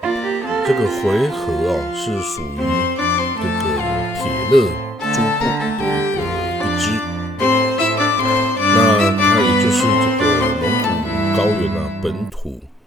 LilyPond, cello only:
\new Staff \with { instrumentName = "Cello" } { \clef bass \time 3/4 \key f \major \tempo 4 = 148 f'8 g'8 a'8 g'8 f'8 e'8 | f'2 r4 | f,4 f,4 f,4 | a,4 a,4 a,4 |
d4 d4 d4 | f,4 f,4 f,4 | \key a \minor a,4 a,4 a,4 | g,4 g,4 g,4 |
a,4 a,4 a,4 | g,4 g,4 g,4 | }